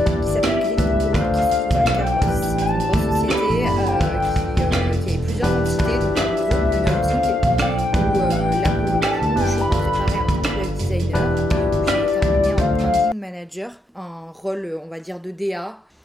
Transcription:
Already playing: tine electric piano D4 E4 G4 B4, analog synth lead D5
0.06 tine electric piano D4 E4 G4 D5, kick, closed hi-hat, muted conga, high conga
0.27 fingered electric bass G1, closed hi-hat
0.43 clean electric guitar B3 E4 G4 D5, analog synth lead E5, cross-stick, closed hi-hat
0.64 closed hi-hat
0.77 fingered electric bass C#2, tine electric piano D4 E4 G4 B4, kick, closed hi-hat, muted conga, high conga, low conga
1.00 closed hi-hat
1.13 fingered electric bass D2, tine electric piano D4 F4 A4 B4, kick, closed hi-hat
1.17 tine electric piano C5, analog synth lead F5
1.36 cross-stick, closed hi-hat
1.50 closed hi-hat, muted conga
1.71 fingered electric bass C2, kick, closed hi-hat, high conga
1.85 fingered electric bass B1, clean electric guitar C4 F4 A4 D5, analog synth lead G5, cross-stick, closed hi-hat, muted conga
2.06 closed hi-hat
2.21 fingered electric bass A1, tine electric piano D4 E4 G4 A#4, kick, closed hi-hat, muted conga
2.28 tine electric piano B4
2.42 closed hi-hat, low conga
2.57 closed hi-hat, muted conga
2.62 analog synth lead A5
2.80 closed hi-hat
2.93 fingered electric bass D2, tine electric piano C4 E4 G4 A4, kick, closed hi-hat, muted conga, high conga
2.99 tine electric piano D4
3.15 closed hi-hat
3.28 clean electric guitar D4 G4 A4 D5, cross-stick, closed hi-hat, muted conga
3.33 analog synth lead B5
3.50 fingered electric bass A1, closed hi-hat
3.64 fingered electric bass F#1, tine electric piano D4 E4 G4 D5, open hi-hat, high conga, low conga
3.86 analog synth lead G5, closed hi-hat
3.99 fingered electric bass G1, tine electric piano D4 F4 A4 B4, kick, closed hi-hat, muted conga
4.22 cross-stick, closed hi-hat
4.36 kick, closed hi-hat
4.57 fingered electric bass F1, kick, closed hi-hat, high conga
4.71 clean electric guitar B3 F4 G4 D5, cross-stick, closed hi-hat, muted conga
4.93 closed hi-hat
5.08 fingered electric bass E1, closed hi-hat, muted conga
5.28 closed hi-hat, low conga
5.42 fingered electric bass E1, tine electric piano D4 E4 G4 B4, closed hi-hat, muted conga
5.65 closed hi-hat
5.79 tine electric piano D4 E4 F#4 B4, kick, closed hi-hat, muted conga, high conga
5.86 tine electric piano G4
6.00 fingered electric bass G1, closed hi-hat
6.15 clean electric guitar D4 G4 B4 D5, analog synth lead E5, cross-stick, closed hi-hat, muted conga
6.37 closed hi-hat
6.50 fingered electric bass C#2, tine electric piano D4 E4 G4 B4, kick, closed hi-hat, high conga, low conga
6.72 closed hi-hat
6.86 fingered electric bass D2, tine electric piano D4 F4 A4 B4, analog synth lead F5, kick, closed hi-hat
6.93 tine electric piano C5
7.08 cross-stick, closed hi-hat
7.23 closed hi-hat, muted conga
7.43 fingered electric bass B1, kick, closed hi-hat, high conga
7.58 clean electric guitar C4 F4 A4 D5, analog synth lead G5, cross-stick, closed hi-hat
7.78 closed hi-hat
7.93 fingered electric bass A1, tine electric piano D4 E4 G4 B4, kick, closed hi-hat, muted conga
8.14 closed hi-hat, low conga
8.30 analog synth lead G5, closed hi-hat, muted conga
8.52 closed hi-hat
8.64 fingered electric bass A1, tine electric piano D4 E4 G4 B4, kick, closed hi-hat, muted conga, high conga
8.87 closed hi-hat
9.02 clean electric guitar D4 G4 A4 D5, analog synth lead A5, cross-stick, closed hi-hat
9.22 fingered electric bass D2, closed hi-hat
9.35 fingered electric bass F#1, tine electric piano D4 E4 G4 B4, open hi-hat, high conga, low conga
9.44 analog synth lead G5
9.58 analog synth lead B5, closed hi-hat
9.71 fingered electric bass G1, tine electric piano D4 F4 A4 A#4, kick, closed hi-hat, muted conga
9.79 tine electric piano B4
9.93 cross-stick, closed hi-hat
10.08 kick, closed hi-hat, muted conga
10.28 fingered electric bass G1, kick, closed hi-hat, high conga
10.43 clean electric guitar D4 F4 B4 D5, cross-stick, closed hi-hat, muted conga
10.63 closed hi-hat
10.79 fingered electric bass F1, closed hi-hat, muted conga
10.99 closed hi-hat, low conga
11.13 fingered electric bass E1, tine electric piano D4 E4 G4 B4, closed hi-hat
11.37 closed hi-hat
11.50 tine electric piano D4 E4 F#4 D5, kick, closed hi-hat, muted conga, high conga
11.57 tine electric piano G4
11.72 fingered electric bass G1, closed hi-hat
11.87 clean electric guitar D4 G4 B4 D5, analog synth lead D5, cross-stick, closed hi-hat, muted conga
12.08 closed hi-hat
12.21 fingered electric bass C#2, tine electric piano D4 E4 G4 D5, kick, closed hi-hat, muted conga, high conga, low conga
12.43 closed hi-hat
12.57 fingered electric bass D2, tine electric piano D4 F4 A4 C5, analog synth lead F5, kick, closed hi-hat, muted conga
12.78 cross-stick, closed hi-hat
12.93 closed hi-hat

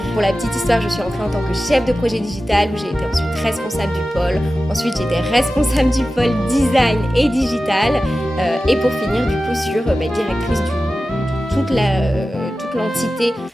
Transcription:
Already playing: trumpet A#4
0.02 upright bass A#1, nylon-string guitar A#2 F3 A#3 D4 F4, violin section F4
0.24 nylon-string guitar F3 A#3 D4 F4, trumpet C5
0.35 nylon-string guitar A#3 D4 F4
0.44 upright bass A#1, trumpet A#4
0.55 nylon-string guitar A#3 D4 F4
0.64 upright bass A#1, nylon-string guitar A#2 F3 A#3 D4 F4, trumpet F4
0.86 nylon-string guitar F3 A#3 D4 F4
0.95 nylon-string guitar A#3 D4 F4
1.06 upright bass A#1, trumpet F4, violin section G4
1.15 nylon-string guitar A#3 D4 F4
1.25 upright bass A#1, nylon-string guitar A#2 F3 A#3 D4 F4, trumpet A#4
1.45 nylon-string guitar F3 A#3 D4 F4
1.56 nylon-string guitar A#3 D4 F4
1.67 upright bass A#1, violin section F4
1.76 nylon-string guitar A#3 D4 F4
1.86 upright bass A#1, nylon-string guitar A#2 F3 A#3 D4 F4, violin section D4
2.09 nylon-string guitar F3 A#3 D4 F4
2.19 nylon-string guitar A#3 D4 F4
2.30 upright bass A#1
2.40 nylon-string guitar A#3 D4 F4
2.50 upright bass D#2, nylon-string guitar D#3 A#3 D#4 G4, violin section A#4
2.71 nylon-string guitar D#3 A#3 D#4 G4, trumpet G#4
2.91 upright bass A#1, nylon-string guitar D#3 A#3 D#4 G4, trumpet A#4
3.12 upright bass D#2, nylon-string guitar D#3 A#3 D#4 G4, trumpet F5
3.33 nylon-string guitar D#3 A#3 D#4 G4, trumpet D#5
3.53 nylon-string guitar D#3 A#3 D#4 G4
3.57 trumpet C5
3.72 upright bass D#2, nylon-string guitar D#3 A#3 D#4 G4, trumpet A#4
3.94 nylon-string guitar D#3 A#3 D#4 G4
4.15 upright bass A#1, nylon-string guitar D#3 A#3 D#4 G4
4.33 upright bass D#2, nylon-string guitar D#3 A#3 D#4 G4
4.55 nylon-string guitar D#3 A#3 D#4 G4
4.75 nylon-string guitar D#3 A#3 D#4 G4, trumpet F5
4.94 upright bass A#1, nylon-string guitar A#2 D#3 A#3 D#4 G4, violin section C5, trumpet D#5
5.16 nylon-string guitar D#3 A#3 D#4 G4
5.36 upright bass A#1, nylon-string guitar D#3 A#3 D#4 G4, trumpet D5
5.51 trumpet D5
5.56 upright bass A#1, nylon-string guitar A#2 D#3 A#3 D#4 G4, trumpet C5
5.76 nylon-string guitar D#3 A#3 D#4 G4
5.98 nylon-string guitar D#3 A#3 D#4 G4, trumpet A#4
6.18 upright bass A#1, nylon-string guitar A#2 F3 C4 D4 F4, violin section A#4, trumpet D5
6.38 nylon-string guitar F3 C4 D4 F4
6.59 upright bass F2, nylon-string guitar F3 C4 D4 F4, trumpet C5
6.79 upright bass A#1, nylon-string guitar A#2 F3 C4 D4 F4, trumpet A#4
7.00 nylon-string guitar F3 C4 D4 F4
7.20 nylon-string guitar F3 C4 D4 F4, trumpet F5
7.35 trumpet F5
7.40 upright bass D#2, nylon-string guitar D#3 A#3 D#4 G4, violin section G4, trumpet D#5
7.61 nylon-string guitar D#3 A#3 D#4 G4
7.82 upright bass A#1, nylon-string guitar D#3 A#3 D#4 G4, trumpet D5
8.02 upright bass D#2, nylon-string guitar D#3 A#3 D#4 G4, trumpet C5
8.23 nylon-string guitar D#3 A#3 D#4 G4
8.43 nylon-string guitar D#3 A#3 D#4 G4, trumpet D5
8.64 upright bass D#2, nylon-string guitar D#3 A#3 D#4 G4, trumpet D#5
8.85 nylon-string guitar D#3 A#3 D#4 G4
9.04 upright bass A#1, nylon-string guitar D#3 A#3 D#4 G4
9.09 trumpet F5
9.24 upright bass D#2, nylon-string guitar D#3 A#3 D#4 G4
9.29 trumpet G5
9.46 nylon-string guitar D#3 A#3 D#4 G4
9.66 nylon-string guitar D#3 A#3 D#4 G4
9.86 upright bass D#2, nylon-string guitar D#3 A#3 D#4 G4, violin section F4
10.06 nylon-string guitar D#3 A#3 D#4 G4, trumpet G#4
10.27 upright bass A#1, nylon-string guitar D#3 A#3 D#4 G4, trumpet A#4
10.47 upright bass D#2, nylon-string guitar D#3 A#3 D#4 G4, trumpet C5
10.69 nylon-string guitar D#3 A#3 D#4 G4, trumpet D5
10.89 nylon-string guitar D#3 A#3 D#4 G4, trumpet D#5
11.09 upright bass C2, nylon-string guitar C3 G3 A#3 E4 G4, violin section E4, trumpet E5
11.31 nylon-string guitar G3 A#3 E4 G4
11.51 upright bass G2, nylon-string guitar G3 A#3 E4 G4
11.71 upright bass C2, nylon-string guitar C3 G3 A#3 E4 G4
11.92 nylon-string guitar G3 A#3 E4 G4
12.12 nylon-string guitar G3 A#3 E4 G4
12.33 nylon-string guitar F2 C3 F3 A3 C4 F4, violin section C4, trumpet A4
12.58 trumpet D5
12.75 nylon-string guitar F3 A3 C4 F4, trumpet C5
12.94 nylon-string guitar F2 C3 F3 A3 C4 F4
13.19 trumpet A4
13.37 nylon-string guitar F3 A3 C4 F4, trumpet G4

